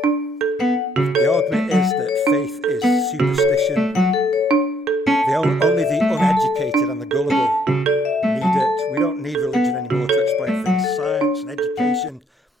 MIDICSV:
0, 0, Header, 1, 4, 480
1, 0, Start_track
1, 0, Tempo, 372671
1, 761, Time_signature, 6, 2, 24, 8
1, 15565, End_track
2, 0, Start_track
2, 0, Title_t, "Vibraphone"
2, 0, Program_c, 0, 11
2, 774, Note_on_c, 0, 78, 65
2, 1078, Note_off_c, 0, 78, 0
2, 1492, Note_on_c, 0, 73, 74
2, 1725, Note_on_c, 0, 74, 57
2, 1797, Note_off_c, 0, 73, 0
2, 2035, Note_off_c, 0, 74, 0
2, 2206, Note_on_c, 0, 78, 72
2, 2452, Note_on_c, 0, 69, 55
2, 2515, Note_off_c, 0, 78, 0
2, 2686, Note_on_c, 0, 73, 62
2, 2757, Note_off_c, 0, 69, 0
2, 2995, Note_off_c, 0, 73, 0
2, 3630, Note_on_c, 0, 78, 72
2, 3949, Note_off_c, 0, 78, 0
2, 4359, Note_on_c, 0, 73, 77
2, 4605, Note_on_c, 0, 74, 63
2, 4673, Note_off_c, 0, 73, 0
2, 4915, Note_off_c, 0, 74, 0
2, 5090, Note_on_c, 0, 78, 77
2, 5324, Note_on_c, 0, 69, 65
2, 5397, Note_off_c, 0, 78, 0
2, 5577, Note_on_c, 0, 73, 64
2, 5635, Note_off_c, 0, 69, 0
2, 5879, Note_off_c, 0, 73, 0
2, 6527, Note_on_c, 0, 81, 65
2, 6835, Note_off_c, 0, 81, 0
2, 7235, Note_on_c, 0, 74, 74
2, 7481, Note_on_c, 0, 76, 60
2, 7551, Note_off_c, 0, 74, 0
2, 7794, Note_off_c, 0, 76, 0
2, 7952, Note_on_c, 0, 81, 71
2, 8200, Note_on_c, 0, 69, 56
2, 8270, Note_off_c, 0, 81, 0
2, 8444, Note_on_c, 0, 74, 61
2, 8513, Note_off_c, 0, 69, 0
2, 8755, Note_off_c, 0, 74, 0
2, 9405, Note_on_c, 0, 81, 66
2, 9715, Note_off_c, 0, 81, 0
2, 10134, Note_on_c, 0, 74, 70
2, 10372, Note_on_c, 0, 76, 57
2, 10438, Note_off_c, 0, 74, 0
2, 10677, Note_off_c, 0, 76, 0
2, 10839, Note_on_c, 0, 81, 68
2, 11082, Note_on_c, 0, 69, 52
2, 11153, Note_off_c, 0, 81, 0
2, 11319, Note_on_c, 0, 74, 52
2, 11394, Note_off_c, 0, 69, 0
2, 11633, Note_off_c, 0, 74, 0
2, 12278, Note_on_c, 0, 78, 59
2, 12592, Note_off_c, 0, 78, 0
2, 13001, Note_on_c, 0, 73, 67
2, 13238, Note_on_c, 0, 74, 57
2, 13313, Note_off_c, 0, 73, 0
2, 13552, Note_off_c, 0, 74, 0
2, 13727, Note_on_c, 0, 78, 69
2, 13961, Note_on_c, 0, 69, 51
2, 14035, Note_off_c, 0, 78, 0
2, 14206, Note_on_c, 0, 73, 56
2, 14273, Note_off_c, 0, 69, 0
2, 14515, Note_off_c, 0, 73, 0
2, 15165, Note_on_c, 0, 78, 65
2, 15475, Note_off_c, 0, 78, 0
2, 15565, End_track
3, 0, Start_track
3, 0, Title_t, "Marimba"
3, 0, Program_c, 1, 12
3, 47, Note_on_c, 1, 62, 73
3, 355, Note_off_c, 1, 62, 0
3, 527, Note_on_c, 1, 69, 63
3, 836, Note_off_c, 1, 69, 0
3, 1239, Note_on_c, 1, 66, 65
3, 1482, Note_on_c, 1, 69, 78
3, 1553, Note_off_c, 1, 66, 0
3, 1794, Note_off_c, 1, 69, 0
3, 2919, Note_on_c, 1, 62, 70
3, 3233, Note_off_c, 1, 62, 0
3, 3397, Note_on_c, 1, 69, 62
3, 3712, Note_off_c, 1, 69, 0
3, 4117, Note_on_c, 1, 66, 63
3, 4355, Note_on_c, 1, 69, 78
3, 4432, Note_off_c, 1, 66, 0
3, 4671, Note_off_c, 1, 69, 0
3, 5805, Note_on_c, 1, 62, 78
3, 6115, Note_off_c, 1, 62, 0
3, 6274, Note_on_c, 1, 69, 63
3, 6591, Note_off_c, 1, 69, 0
3, 6998, Note_on_c, 1, 66, 66
3, 7237, Note_on_c, 1, 69, 80
3, 7312, Note_off_c, 1, 66, 0
3, 7552, Note_off_c, 1, 69, 0
3, 8682, Note_on_c, 1, 62, 70
3, 8994, Note_off_c, 1, 62, 0
3, 9159, Note_on_c, 1, 69, 61
3, 9472, Note_off_c, 1, 69, 0
3, 9878, Note_on_c, 1, 66, 60
3, 10125, Note_on_c, 1, 69, 70
3, 10192, Note_off_c, 1, 66, 0
3, 10435, Note_off_c, 1, 69, 0
3, 11558, Note_on_c, 1, 62, 64
3, 11872, Note_off_c, 1, 62, 0
3, 12042, Note_on_c, 1, 69, 56
3, 12354, Note_off_c, 1, 69, 0
3, 12756, Note_on_c, 1, 66, 53
3, 12999, Note_on_c, 1, 69, 73
3, 13072, Note_off_c, 1, 66, 0
3, 13313, Note_off_c, 1, 69, 0
3, 14441, Note_on_c, 1, 62, 65
3, 14753, Note_off_c, 1, 62, 0
3, 14920, Note_on_c, 1, 69, 57
3, 15233, Note_off_c, 1, 69, 0
3, 15565, End_track
4, 0, Start_track
4, 0, Title_t, "Cello"
4, 0, Program_c, 2, 42
4, 767, Note_on_c, 2, 59, 74
4, 945, Note_off_c, 2, 59, 0
4, 1245, Note_on_c, 2, 49, 58
4, 1423, Note_off_c, 2, 49, 0
4, 1960, Note_on_c, 2, 57, 60
4, 2141, Note_off_c, 2, 57, 0
4, 2204, Note_on_c, 2, 54, 76
4, 2383, Note_off_c, 2, 54, 0
4, 3646, Note_on_c, 2, 59, 81
4, 3824, Note_off_c, 2, 59, 0
4, 4120, Note_on_c, 2, 49, 65
4, 4301, Note_off_c, 2, 49, 0
4, 4844, Note_on_c, 2, 57, 62
4, 5023, Note_off_c, 2, 57, 0
4, 5089, Note_on_c, 2, 54, 77
4, 5266, Note_off_c, 2, 54, 0
4, 6529, Note_on_c, 2, 61, 83
4, 6706, Note_off_c, 2, 61, 0
4, 7012, Note_on_c, 2, 49, 63
4, 7188, Note_off_c, 2, 49, 0
4, 7735, Note_on_c, 2, 57, 64
4, 7910, Note_off_c, 2, 57, 0
4, 7975, Note_on_c, 2, 54, 72
4, 8150, Note_off_c, 2, 54, 0
4, 9403, Note_on_c, 2, 61, 75
4, 9582, Note_off_c, 2, 61, 0
4, 9888, Note_on_c, 2, 49, 59
4, 10066, Note_off_c, 2, 49, 0
4, 10601, Note_on_c, 2, 57, 55
4, 10781, Note_off_c, 2, 57, 0
4, 10846, Note_on_c, 2, 54, 67
4, 11024, Note_off_c, 2, 54, 0
4, 12282, Note_on_c, 2, 59, 72
4, 12462, Note_off_c, 2, 59, 0
4, 12763, Note_on_c, 2, 49, 47
4, 12943, Note_off_c, 2, 49, 0
4, 13484, Note_on_c, 2, 57, 55
4, 13663, Note_off_c, 2, 57, 0
4, 13729, Note_on_c, 2, 54, 69
4, 13906, Note_off_c, 2, 54, 0
4, 15174, Note_on_c, 2, 59, 74
4, 15349, Note_off_c, 2, 59, 0
4, 15565, End_track
0, 0, End_of_file